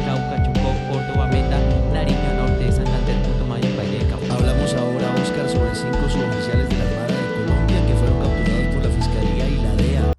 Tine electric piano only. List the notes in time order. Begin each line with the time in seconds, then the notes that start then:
Already playing: C3 G3 B3
1.30 C3 G3
1.34 C4
1.87 C3
1.91 G3
4.38 E3 A3
4.42 B3
4.95 E3
5.00 A3
5.04 B3
7.45 E3 A3
7.50 D4
8.03 E3
8.08 A3
8.12 B3
9.98 E3 A3
10.02 B3